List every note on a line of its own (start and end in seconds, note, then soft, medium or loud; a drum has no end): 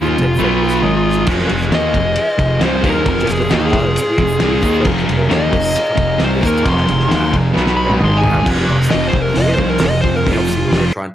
0.00 0.16 D#2 loud
0.00 0.16 D#3 medium
0.00 0.16 A#3 loud
0.00 0.16 D#4 loud
0.00 0.34 F4 medium
0.00 1.25 F4 medium
0.00 0.35 G#4 medium
0.00 0.35 C5 medium
0.16 0.39 F1 medium
0.16 0.34 F2 medium
0.16 0.38 C3 medium
0.38 0.81 B1 medium
0.38 0.82 B2 medium
0.38 0.83 F#3 medium
0.38 0.83 B3 medium
0.38 0.83 B4 medium
0.81 1.25 G#1 medium
0.81 1.27 G#2 medium
0.81 1.27 D#3 medium
0.81 1.27 G#3 medium
0.81 1.27 D#4 medium
0.81 1.23 G#4 medium
0.81 1.28 D#5 medium
1.25 1.49 F1 medium
1.25 1.48 F2 medium
1.25 1.48 C3 medium
1.25 1.50 F3 loud
1.25 4.81 F4 medium
1.25 4.81 G#4 medium
1.25 4.82 C5 medium
1.25 kick loud
1.25 crash loud
1.39 snare soft
1.49 1.70 F1 medium
1.49 1.68 F2 medium
1.49 1.68 C3 medium
1.49 ride medium
1.61 snare soft
1.71 1.93 D#2 medium
1.71 1.94 D#3 loud
1.71 1.94 A#3 loud
1.71 1.94 D#4 loud
1.71 2.61 D#5 loud
1.71 snare loud
1.71 ride medium
1.94 2.15 F1 medium
1.94 2.13 F2 medium
1.94 2.13 C3 medium
1.94 kick medium
1.94 ride medium
2.16 ride medium
2.38 2.60 F1 medium
2.38 2.57 F2 medium
2.38 2.57 C3 medium
2.38 kick loud
2.38 ride medium
2.59 2.83 C2 loud
2.59 2.82 C3 medium
2.59 2.82 G3 medium
2.59 2.83 C4 loud
2.59 snare loud
2.59 ride loud
2.66 2.86 C5 medium
2.82 3.05 D#2 loud
2.82 3.05 D#3 medium
2.82 3.05 A#3 medium
2.82 3.06 D#4 medium
2.82 kick medium
2.82 ride medium
2.90 3.08 A#4 medium
3.05 3.27 F1 medium
3.05 3.26 F2 loud
3.05 3.26 C3 loud
3.05 3.28 F3 loud
3.05 kick loud
3.05 ride loud
3.09 3.30 A#4 medium
3.17 snare soft
3.27 3.50 F1 medium
3.27 3.46 F2 medium
3.27 3.47 C3 medium
3.27 ride medium
3.32 3.53 G#4 medium
3.49 3.73 D#2 loud
3.49 3.73 D#3 loud
3.49 3.73 A#3 loud
3.49 3.73 D#4 loud
3.49 snare loud
3.49 ride medium
3.55 4.84 G#4 loud
3.73 3.95 F1 medium
3.73 3.92 F2 medium
3.73 3.93 C3 medium
3.73 kick medium
3.73 ride medium
3.96 ride medium
4.18 4.40 F1 medium
4.18 4.37 F2 medium
4.18 4.37 C3 medium
4.18 kick medium
4.18 ride medium
4.39 4.62 C2 loud
4.39 4.61 C3 medium
4.39 4.62 G3 medium
4.39 4.63 C4 medium
4.39 snare loud
4.39 ride loud
4.62 4.85 D#2 medium
4.62 4.85 D#3 medium
4.62 4.85 A#3 loud
4.62 4.86 D#4 loud
4.62 kick medium
4.62 ride medium
4.84 5.07 F1 medium
4.84 5.06 F2 loud
4.84 5.06 C3 medium
4.84 5.08 F3 loud
4.84 7.52 F4 medium
4.84 7.52 G#4 medium
4.84 7.52 A#4 medium
4.84 kick loud
4.84 crash loud
4.97 snare soft
5.07 5.29 F1 medium
5.07 5.26 F2 medium
5.07 5.27 C3 medium
5.07 ride medium
5.29 5.51 D#2 loud
5.29 5.50 D#3 loud
5.29 5.52 A#3 loud
5.29 5.53 D#4 loud
5.29 6.19 D#5 loud
5.29 snare loud
5.29 ride medium
5.50 5.74 F1 medium
5.50 5.70 F2 medium
5.50 5.70 C3 medium
5.50 kick medium
5.50 ride medium
5.76 ride medium
5.96 6.20 F1 medium
5.96 6.16 F2 medium
5.96 6.15 C3 medium
5.96 kick medium
5.96 ride medium
6.18 6.42 C2 medium
6.18 6.40 C3 medium
6.18 6.41 G3 medium
6.18 6.42 C4 medium
6.18 snare loud
6.18 ride loud
6.24 6.45 C5 loud
6.41 6.64 D#2 loud
6.41 6.64 D#3 medium
6.41 6.65 A#3 loud
6.41 6.65 D#4 medium
6.41 kick loud
6.41 ride medium
6.47 6.67 A#4 medium
6.64 6.87 F1 loud
6.64 6.85 F2 loud
6.64 6.86 C3 medium
6.64 6.88 F3 loud
6.64 kick loud
6.64 ride loud
6.68 7.11 C6 loud
6.77 snare soft
6.86 7.10 F1 medium
6.86 7.06 F2 medium
6.86 7.06 C3 medium
6.86 ride medium
7.00 snare soft
7.08 7.32 D#3 loud
7.08 7.32 A#3 loud
7.08 7.33 D#4 loud
7.08 snare loud
7.08 ride medium
7.12 7.33 D#2 medium
7.12 7.34 C6 loud
7.32 7.55 F1 medium
7.32 7.51 F2 medium
7.32 7.51 C3 medium
7.32 kick medium
7.32 ride medium
7.53 7.98 B1 loud
7.53 8.00 B2 medium
7.53 8.00 F#3 medium
7.53 8.00 B3 loud
7.53 8.01 B3 medium
7.53 8.01 F#4 medium
7.53 8.01 B4 medium
7.53 snare medium
7.66 snare medium
7.77 7.89 B5 medium
7.90 high tom medium
7.99 8.45 G#1 medium
7.99 8.43 G#2 medium
7.99 8.44 D#3 medium
7.99 8.44 G#3 medium
7.99 8.46 D#4 medium
7.99 8.43 G#4 medium
7.99 8.46 D#5 medium
7.99 mid tom medium
8.05 8.18 C6 loud
8.18 8.47 G#5 medium
8.24 floor tom loud
8.35 floor tom loud
8.43 8.64 F1 loud
8.43 8.67 F2 medium
8.43 8.67 C3 medium
8.43 8.67 F3 loud
8.43 10.93 F4 medium
8.43 10.93 G#4 medium
8.43 10.93 C5 medium
8.43 kick loud
8.47 crash loud
8.68 8.87 F1 medium
8.68 8.87 F2 medium
8.68 8.89 C3 medium
8.89 9.11 F2 loud
8.89 9.11 C3 medium
8.89 9.13 F3 loud
8.89 9.06 D#5 loud
8.89 snare loud
8.89 open hi-hat medium
8.93 9.11 F1 medium
9.07 9.22 C5 medium
9.12 9.32 F1 medium
9.12 9.34 F2 medium
9.12 9.34 C3 medium
9.12 kick medium
9.22 9.37 A#4 medium
9.35 9.55 F1 medium
9.35 9.57 F2 medium
9.35 9.57 C3 medium
9.35 9.52 D#5 medium
9.35 open hi-hat medium
9.54 9.70 C5 medium
9.58 9.77 C2 medium
9.58 9.80 F2 medium
9.58 9.80 C3 medium
9.58 9.81 F3 medium
9.58 kick medium
9.70 9.83 A#4 loud
9.80 10.00 F1 medium
9.80 10.02 F2 medium
9.80 10.02 C3 medium
9.80 snare loud
9.80 open hi-hat medium
9.86 9.99 D#5 loud
10.01 10.25 F2 medium
10.01 10.23 F2 medium
10.01 10.25 C3 medium
10.01 10.16 C5 medium
10.01 kick medium
10.16 10.29 A#4 medium
10.26 10.64 F1 medium
10.26 10.48 F2 medium
10.26 10.49 C3 loud
10.26 10.49 F3 medium
10.26 kick loud
10.26 open hi-hat medium
10.33 10.93 F4 loud
10.50 10.70 F2 medium
10.50 10.71 C3 medium
10.71 10.90 F1 medium
10.71 10.93 F2 loud
10.71 10.93 C3 loud
10.71 10.93 F3 loud
10.71 snare loud
10.71 open hi-hat medium